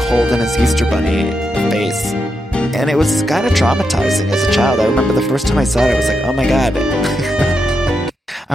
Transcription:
Already playing: clarinet A#4, violin G5
0.08 upright bass C2, steel-string acoustic guitar C3 G3 A#3 D#4 G4
0.57 upright bass D2, steel-string acoustic guitar C3 G3 A#3 D#4 G4
0.89 steel-string acoustic guitar A#3 D#4 G4, clarinet G4, violin D#5
1.01 clarinet G4, violin E5
1.06 upright bass D#2, steel-string acoustic guitar C3 G3 A#3 D#4 G4, clarinet A#4
1.10 violin F5
1.54 upright bass G#2, steel-string acoustic guitar C3 G3 A#3 D#4 G4
2.02 upright bass A#2, steel-string acoustic guitar C3 G3 A#3 D#4 G4
2.51 upright bass C3, steel-string acoustic guitar C3 G3 A#3 D#4 G4
2.85 steel-string acoustic guitar A#3 D#4 G4
3.00 upright bass G#2, steel-string acoustic guitar D#3 G3 C4 D#4 G#4
3.32 clarinet G4, violin D5
3.49 upright bass F2, steel-string acoustic guitar D#3 G3 C4 D#4 G#4
3.80 clarinet D#4, violin C5
3.97 upright bass G2, steel-string acoustic guitar D#3 G3 C4 D#4 G#4, clarinet G4, violin D#5
4.31 clarinet G4, violin D5
4.45 upright bass D#2, steel-string acoustic guitar D#3 G3 C4 D#4 G#4
4.79 steel-string acoustic guitar C4 D#4 G#4, clarinet D#4, violin C5
4.95 upright bass C2, steel-string acoustic guitar D#3 G3 C4 D#4 G#4
5.44 upright bass A#1, steel-string acoustic guitar D#3 G3 C4 D#4 G#4
5.75 clarinet G4, violin D#5
5.91 upright bass C2, steel-string acoustic guitar D#3 G3 C4 D#4 G#4
6.40 upright bass G#1, steel-string acoustic guitar D#3 G3 C4 D#4
6.45 steel-string acoustic guitar G#4
6.73 steel-string acoustic guitar C4 D#4 G#4, clarinet F4, violin D5
6.89 upright bass G1, steel-string acoustic guitar D3 F3 B3 D4 G4, clarinet D4
6.93 violin B4
7.21 clarinet G4, violin D#5
7.38 upright bass F1, steel-string acoustic guitar D3 F3 B3 D4 G4
7.52 clarinet F4
7.57 violin D5
7.86 upright bass F2, steel-string acoustic guitar D3 F3 B3 D4 G4, clarinet D4, violin B4

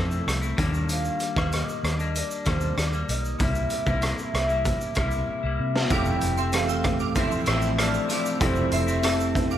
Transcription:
Already playing: fingered electric bass F2, clean electric guitar F3 A3 C4 E4, soft synth lead A4
0.11 shaker
0.27 fingered electric bass C2, cross-stick, closed hi-hat, shaker
0.42 clean electric guitar A3 C4 E4, shaker
0.57 fingered electric bass D#2, clean electric guitar D#3 G3 A#3 D4, kick, closed hi-hat, shaker
0.74 shaker
0.89 soft synth lead F5, closed hi-hat, shaker
1.04 shaker
1.20 closed hi-hat, shaker
1.36 fingered electric bass D#2, clean electric guitar D#3 G3 A#3, kick, cross-stick, shaker
1.52 soft synth lead D#5, cross-stick, closed hi-hat, shaker
1.69 shaker
1.83 fingered electric bass D#2, cross-stick, closed hi-hat, shaker
1.98 clean electric guitar G3 A#3 D4, shaker
2.15 soft synth lead D5, closed hi-hat, shaker
2.31 shaker
2.45 fingered electric bass D#2, clean electric guitar D#3 G3 A#3 D4, soft synth lead C5, kick, cross-stick, closed hi-hat, shaker
2.61 shaker
2.78 fingered electric bass D#2, soft synth lead D5, cross-stick, closed hi-hat, shaker
2.93 clean electric guitar G3 A#3, shaker
3.09 fingered electric bass B1, soft synth lead D#5, closed hi-hat, shaker
3.25 shaker
3.38 fingered electric bass C2, clean electric guitar C3 G3 A#3 E4, soft synth lead E5, kick, closed hi-hat, shaker
3.55 shaker
3.70 closed hi-hat, shaker
3.86 fingered electric bass C2, clean electric guitar C3 G3 A#3 E4, kick, shaker
4.02 cross-stick, closed hi-hat, shaker
4.18 shaker
4.34 fingered electric bass C2, cross-stick, closed hi-hat, shaker
4.48 clean electric guitar G3 A#3 E4, shaker
4.65 kick, closed hi-hat, shaker
4.81 shaker
4.95 fingered electric bass C2, clean electric guitar C3 G3 A#3, kick, cross-stick, closed hi-hat, shaker
4.99 clean electric guitar E4
5.11 shaker
5.29 soft synth lead E5, muted fingered electric bass stroke
5.43 fingered electric bass C2, clean electric guitar G3 A#3 E4
5.59 fingered electric bass C3
5.76 snare
5.90 fingered electric bass F1, analog synth pad C3 A3 C4, clean electric guitar F3 A3 C4 E4, reed electric piano C4 E4 G4 A4, synth bell F5 D6, soft synth lead G5, kick, closed hi-hat, shaker
6.05 shaker
6.21 fingered electric bass F1, closed hi-hat, shaker
6.37 clean electric guitar A3 C4, synth bell E5 C6, shaker
6.52 reed electric piano E3 C4 G4 A4, soft synth lead F5, cross-stick, closed hi-hat, shaker
6.68 synth bell G5 E6, shaker
6.84 kick, cross-stick, closed hi-hat, shaker
6.99 synth bell F5 D6, shaker
7.16 clean electric guitar F3 A3 C4 E4, synth bell E5 C6, soft synth lead E5, kick, closed hi-hat, shaker
7.31 shaker
7.46 fingered electric bass A1, clean electric guitar F3 A3 C4, synth bell G5 E6, cross-stick, closed hi-hat, shaker
7.50 clean electric guitar E4
7.62 shaker
7.77 clean electric guitar F3 A3 C4 E4, soft synth lead D5, synth bell A5 F6, cross-stick, closed hi-hat, shaker
7.94 shaker
8.09 clean electric guitar F3 A3 C4, synth bell F5 D6, closed hi-hat, shaker
8.13 clean electric guitar E4
8.26 shaker
8.40 fingered electric bass F1, clean electric guitar F3 A3 C4 E4, reed electric piano C4 E4 G4 A4, soft synth lead C5, kick, closed hi-hat, shaker
8.55 shaker
8.72 fingered electric bass F1, synth bell E5 C6, soft synth lead E5, closed hi-hat, shaker
8.87 clean electric guitar A3 C4 E4, shaker
9.03 reed electric piano C4 E4 G4 C5, synth bell A5 E6, cross-stick, closed hi-hat, shaker
9.20 shaker
9.35 kick, closed hi-hat, shaker
9.51 synth bell F5 D6, shaker

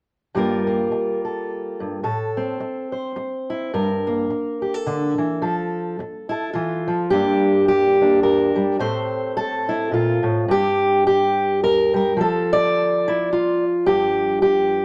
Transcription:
0.35 steel-string acoustic guitar G2 G3 A#3 F4 A#4
0.67 steel-string acoustic guitar A#3
0.92 muted steel-string acoustic guitar stroke
1.25 steel-string acoustic guitar A4
1.80 steel-string acoustic guitar G2
2.03 steel-string acoustic guitar A2 A4
2.37 steel-string acoustic guitar C4
2.60 muted steel-string acoustic guitar stroke
2.92 steel-string acoustic guitar C5
3.16 muted steel-string acoustic guitar stroke
3.50 steel-string acoustic guitar E4
3.73 steel-string acoustic guitar G2 A#4
4.07 steel-string acoustic guitar A#3
4.30 muted steel-string acoustic guitar stroke
4.62 steel-string acoustic guitar G4
4.74 steel-string acoustic guitar A4
4.86 steel-string acoustic guitar D3
5.18 steel-string acoustic guitar E3
5.42 steel-string acoustic guitar F3 A4
5.99 muted steel-string acoustic guitar stroke
6.29 steel-string acoustic guitar E4 A4
6.53 steel-string acoustic guitar E3 F4
6.87 steel-string acoustic guitar F3
7.10 steel-string acoustic guitar G2 G3 A#3 D4 G4
7.68 steel-string acoustic guitar G4
8.01 steel-string acoustic guitar A#3 D4
8.23 steel-string acoustic guitar A#4
8.56 steel-string acoustic guitar G3
8.79 steel-string acoustic guitar A2 A3 C4 C5
9.37 steel-string acoustic guitar A4
9.69 steel-string acoustic guitar E4
9.91 steel-string acoustic guitar A#2 F4
10.23 steel-string acoustic guitar A2
10.48 steel-string acoustic guitar G2 G4
11.07 steel-string acoustic guitar G4
11.64 steel-string acoustic guitar A#4
11.94 steel-string acoustic guitar G3 A#4
12.17 steel-string acoustic guitar F3
12.21 steel-string acoustic guitar A4
12.53 steel-string acoustic guitar D5
13.08 steel-string acoustic guitar E4
13.33 steel-string acoustic guitar F4
13.86 steel-string acoustic guitar G2 G4
14.42 steel-string acoustic guitar G4

